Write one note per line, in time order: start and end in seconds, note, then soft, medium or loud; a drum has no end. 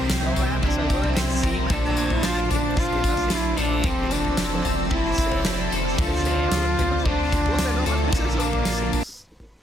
0.00 0.61 C3 medium
0.00 1.69 C3 medium
0.00 0.62 E3 medium
0.00 0.62 G3 medium
0.00 0.34 C4 medium
0.00 0.35 C4 medium
0.00 0.63 C4 medium
0.00 0.63 E4 medium
0.00 0.65 A#4 medium
0.00 1.43 A#4 medium
0.00 3.81 C5 medium
0.00 1.68 E5 medium
0.00 1.68 G5 medium
0.00 1.66 C6 medium
0.10 0.33 C2 medium
0.10 0.62 E4 medium
0.10 snare loud
0.10 tambourine loud
0.36 0.60 C2 loud
0.36 0.88 C4 medium
0.36 floor tom medium
0.36 tambourine medium
0.62 0.87 C2 loud
0.62 0.89 C3 medium
0.62 0.90 E3 medium
0.62 0.90 G3 medium
0.62 0.90 C4 medium
0.62 1.15 E4 medium
0.62 0.90 E4 medium
0.62 0.88 A#4 medium
0.62 kick medium
0.62 floor tom medium
0.66 1.21 D4 loud
0.89 1.14 C2 loud
0.89 1.75 C4 medium
0.89 1.44 C4 soft
0.89 1.43 E4 medium
0.89 1.42 A#4 soft
0.89 kick medium
0.89 tambourine medium
0.93 1.45 G3 soft
1.04 floor tom medium
1.16 1.40 C2 loud
1.16 1.58 C4 loud
1.16 1.75 E4 medium
1.16 snare loud
1.16 tambourine loud
1.43 1.67 C2 loud
1.43 1.71 G3 soft
1.43 1.71 C4 medium
1.43 1.71 E4 medium
1.43 1.70 A#4 medium
1.43 kick medium
1.43 tambourine medium
1.68 2.17 A#1 loud
1.68 2.75 A#2 medium
1.68 3.84 A#2 medium
1.68 2.76 D3 medium
1.68 2.77 A3 medium
1.68 3.57 A4 medium
1.68 9.03 D5 medium
1.68 3.82 A5 medium
1.68 3.82 D6 medium
1.68 kick loud
1.68 floor tom loud
1.68 tambourine medium
1.72 2.15 D4 loud
1.72 2.77 D4 medium
1.72 2.78 F4 medium
1.72 2.79 A4 loud
1.97 2.49 D4 medium
1.97 tambourine medium
2.10 2.28 E4 loud
2.10 floor tom medium
2.23 2.48 A#1 loud
2.23 2.77 F4 medium
2.23 2.52 F4 loud
2.23 snare loud
2.23 tambourine loud
2.50 2.74 A#1 loud
2.50 3.03 D4 medium
2.50 2.81 D4 loud
2.50 floor tom medium
2.50 tambourine medium
2.76 3.01 A#1 loud
2.76 3.04 A#2 medium
2.76 3.04 D3 medium
2.76 3.04 A3 medium
2.76 3.05 D4 medium
2.76 3.30 F4 medium
2.76 3.03 F4 medium
2.76 3.35 F4 loud
2.76 3.02 A4 medium
2.76 kick medium
2.76 floor tom medium
3.03 3.28 A#1 loud
3.03 3.83 A3 soft
3.03 3.90 D4 medium
3.03 3.84 D4 medium
3.03 3.86 F4 medium
3.03 3.88 A4 medium
3.03 kick medium
3.03 tambourine medium
3.17 floor tom medium
3.30 3.54 A#1 loud
3.30 3.61 E4 loud
3.30 4.37 F4 medium
3.30 snare loud
3.30 tambourine medium
3.57 3.81 A#1 loud
3.57 3.87 D4 loud
3.57 3.84 A4 medium
3.57 tambourine medium
3.82 4.31 F1 loud
3.82 4.90 F3 medium
3.82 5.98 F3 medium
3.82 4.91 A3 medium
3.82 4.91 C4 loud
3.82 4.14 C4 loud
3.82 5.72 A4 medium
3.82 5.96 C5 medium
3.82 5.97 A5 medium
3.82 5.97 E6 medium
3.82 kick loud
3.82 floor tom loud
3.82 tambourine medium
3.86 4.91 E4 loud
3.86 4.93 A4 loud
4.11 4.64 C4 medium
4.11 4.65 D4 loud
4.11 tambourine medium
4.25 floor tom medium
4.37 4.62 F1 loud
4.37 4.90 E4 medium
4.37 snare loud
4.37 tambourine loud
4.65 4.88 F1 medium
4.65 5.18 C4 medium
4.65 floor tom medium
4.65 tambourine medium
4.90 5.15 F1 loud
4.90 5.18 F3 medium
4.90 5.18 A3 medium
4.90 5.18 C4 medium
4.90 5.44 E4 medium
4.90 5.18 E4 medium
4.90 5.69 E4 loud
4.90 5.16 A4 medium
4.90 kick medium
4.90 floor tom medium
5.17 5.42 F1 loud
5.17 6.25 C4 medium
5.17 5.74 C4 soft
5.17 5.71 E4 medium
5.17 5.70 A4 medium
5.17 kick medium
5.17 tambourine medium
5.32 floor tom medium
5.45 5.68 F1 loud
5.45 6.04 E4 medium
5.45 snare loud
5.45 tambourine medium
5.70 5.95 F1 loud
5.70 5.99 E4 medium
5.70 5.98 A4 medium
5.70 tambourine medium
5.75 5.98 C4 medium
5.96 6.46 D2 loud
5.96 7.04 D3 medium
5.96 9.03 D3 medium
5.96 7.05 A3 medium
5.96 7.05 C4 medium
5.96 7.86 A4 medium
5.96 8.11 C5 medium
5.96 8.11 A5 medium
5.96 9.03 D6 medium
5.96 kick loud
5.96 floor tom loud
5.96 tambourine medium
6.00 7.09 F4 loud
6.00 7.06 F4 medium
6.00 7.07 A4 medium
6.25 6.78 C4 medium
6.25 tambourine medium
6.51 6.75 D2 loud
6.51 7.06 F4 medium
6.51 snare loud
6.51 tambourine loud
6.78 7.02 D2 loud
6.78 7.31 C4 medium
6.78 floor tom medium
6.78 tambourine medium
7.04 7.29 D2 loud
7.04 7.32 D3 medium
7.04 7.32 A3 medium
7.04 7.33 C4 medium
7.04 7.89 D4 loud
7.04 7.59 F4 medium
7.04 7.32 F4 medium
7.04 7.30 A4 medium
7.04 kick medium
7.04 floor tom medium
7.31 7.56 D2 loud
7.31 8.18 C4 medium
7.31 7.87 F4 soft
7.31 7.84 A4 medium
7.31 kick medium
7.31 tambourine medium
7.36 7.88 C4 medium
7.46 floor tom medium
7.59 7.83 D2 loud
7.59 8.67 F4 medium
7.59 snare loud
7.59 tambourine loud
7.85 8.10 D2 loud
7.85 8.15 A3 medium
7.85 8.13 F4 medium
7.85 8.12 A4 medium
7.85 8.14 A4 medium
7.85 tambourine medium
7.89 8.14 C4 soft
8.11 8.60 A#1 loud
8.11 9.03 A#2 medium
8.11 9.03 D3 medium
8.11 9.03 A#3 medium
8.11 9.03 A#3 loud
8.11 9.03 D4 medium
8.11 9.03 A4 medium
8.11 9.03 A5 medium
8.11 kick loud
8.11 floor tom loud
8.11 tambourine medium
8.16 9.03 F4 loud
8.16 9.03 A4 loud
8.40 8.93 D4 medium
8.40 tambourine medium
8.53 floor tom medium
8.65 8.90 A#1 medium
8.65 9.03 F4 medium
8.65 snare loud
8.65 tambourine loud
8.93 9.03 A#1 loud
8.93 9.03 D4 medium
8.93 floor tom medium
8.93 tambourine medium